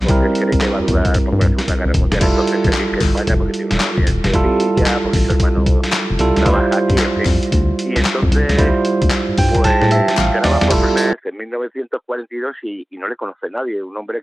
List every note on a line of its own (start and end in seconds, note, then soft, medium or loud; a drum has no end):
0.08 0.21 C2 loud
0.08 2.17 G3 medium
0.08 2.17 C4 medium
0.08 2.18 E4 medium
0.08 2.18 A#4 medium
0.08 kick loud
0.08 closed hi-hat medium
0.35 closed hi-hat medium
0.52 0.59 C2 medium
0.52 kick medium
0.52 closed hi-hat medium
0.61 snare loud
0.61 clap medium
0.61 closed hi-hat medium
0.80 0.83 E2 soft
0.88 1.01 E2 medium
0.88 kick medium
0.88 closed hi-hat medium
1.05 kick medium
1.05 closed hi-hat medium
1.14 1.22 G2 soft
1.14 kick medium
1.14 closed hi-hat medium
1.33 1.52 G2 loud
1.41 kick medium
1.41 closed hi-hat medium
1.59 snare medium
1.59 closed hi-hat medium
1.68 kick medium
1.68 closed hi-hat medium
1.85 1.92 C2 medium
1.94 2.07 D#1 loud
1.94 kick medium
1.94 closed hi-hat medium
2.12 2.19 E1 medium
2.12 snare medium
2.12 closed hi-hat soft
2.20 2.34 F1 loud
2.20 4.29 G3 medium
2.20 4.29 E4 medium
2.20 4.30 F4 medium
2.20 4.30 A4 medium
2.20 kick loud
2.20 closed hi-hat medium
2.20 crash medium
2.47 closed hi-hat medium
2.64 2.72 A1 medium
2.64 kick medium
2.64 closed hi-hat medium
2.73 snare loud
2.73 clap medium
2.73 closed hi-hat medium
2.92 2.96 G1 soft
3.00 3.14 G1 medium
3.00 kick loud
3.00 clap medium
3.00 open hi-hat medium
3.17 closed hi-hat medium
3.27 3.47 F1 loud
3.27 kick medium
3.27 closed hi-hat medium
3.54 closed hi-hat medium
3.71 3.78 E1 medium
3.71 snare medium
3.71 closed hi-hat medium
3.80 snare loud
3.80 clap medium
3.80 closed hi-hat medium
3.98 4.05 G1 medium
3.98 kick loud
4.07 4.20 D#1 medium
4.07 closed hi-hat medium
4.24 4.31 E1 medium
4.24 snare medium
4.24 closed hi-hat medium
4.33 4.46 F1 medium
4.33 6.15 G3 medium
4.33 6.16 E4 medium
4.33 6.16 F4 medium
4.33 6.17 A4 medium
4.33 kick loud
4.33 closed hi-hat medium
4.60 closed hi-hat medium
4.77 4.84 F1 medium
4.77 kick medium
4.77 closed hi-hat soft
4.86 snare loud
4.86 clap medium
4.86 closed hi-hat medium
5.04 5.08 A1 soft
5.13 5.26 A1 medium
5.13 kick medium
5.13 open hi-hat medium
5.30 kick medium
5.30 closed hi-hat medium
5.40 5.47 C2 medium
5.40 kick medium
5.40 closed hi-hat medium
5.57 5.77 C2 medium
5.66 kick loud
5.66 closed hi-hat medium
5.84 snare medium
5.84 closed hi-hat medium
5.92 snare loud
5.92 clap loud
5.92 clap medium
5.92 closed hi-hat medium
6.10 6.17 F1 medium
6.19 6.32 C2 medium
6.19 6.44 G3 medium
6.19 6.44 E4 medium
6.19 6.45 F4 medium
6.19 6.47 A4 medium
6.19 closed hi-hat medium
6.36 6.44 C#2 medium
6.36 snare medium
6.36 closed hi-hat soft
6.45 6.59 D2 loud
6.45 8.54 G3 medium
6.45 8.54 E4 medium
6.45 8.54 F4 medium
6.45 6.55 B4 medium
6.45 kick loud
6.45 closed hi-hat medium
6.54 8.58 C5 medium
6.72 closed hi-hat medium
6.90 6.97 G2 medium
6.90 kick medium
6.90 closed hi-hat soft
6.98 snare medium
6.98 clap medium
6.98 closed hi-hat medium
7.17 7.20 F2 soft
7.25 7.38 F2 medium
7.25 kick medium
7.25 clap medium
7.25 open hi-hat medium
7.43 closed hi-hat medium
7.52 7.72 D2 loud
7.52 kick medium
7.52 closed hi-hat medium
7.79 closed hi-hat medium
7.96 8.03 C2 medium
7.96 snare medium
7.96 closed hi-hat medium
8.05 snare loud
8.05 clap loud
8.05 clap medium
8.05 closed hi-hat medium
8.22 8.29 F2 medium
8.22 kick loud
8.32 8.44 C2 loud
8.32 closed hi-hat medium
8.49 8.56 C#2 medium
8.49 snare medium
8.49 closed hi-hat medium
8.58 8.71 D2 loud
8.58 10.66 G3 medium
8.58 10.67 E4 medium
8.58 10.67 F4 medium
8.58 10.67 C5 medium
8.58 kick loud
8.58 closed hi-hat medium
8.85 closed hi-hat medium
9.02 9.09 D2 medium
9.02 kick medium
9.02 closed hi-hat medium
9.11 snare medium
9.11 clap medium
9.11 closed hi-hat medium
9.29 9.32 G2 soft
9.38 9.51 G2 medium
9.38 9.63 G5 medium
9.38 kick loud
9.38 open hi-hat medium
9.55 kick loud
9.55 closed hi-hat medium
9.64 9.71 A2 soft
9.64 9.89 A5 medium
9.64 kick medium
9.64 snare medium
9.64 closed hi-hat medium
9.81 10.01 A2 medium
9.81 snare medium
9.91 10.16 E5 medium
9.91 closed hi-hat medium
10.08 snare medium
10.08 closed hi-hat medium
10.17 10.30 A1 medium
10.17 10.43 F5 medium
10.17 snare medium
10.17 clap loud
10.17 closed hi-hat medium
10.44 10.57 D#2 medium
10.44 10.69 D5 medium
10.44 snare loud
10.44 open hi-hat medium
10.61 10.69 E2 medium
10.61 snare loud
10.61 closed hi-hat medium
10.70 10.83 F1 loud
10.70 11.13 G3 medium
10.70 11.13 E4 medium
10.70 11.13 F4 medium
10.70 11.13 A4 medium
10.70 kick loud
10.70 closed hi-hat medium
10.70 crash loud
10.70 tambourine medium
10.97 closed hi-hat medium
10.97 tambourine medium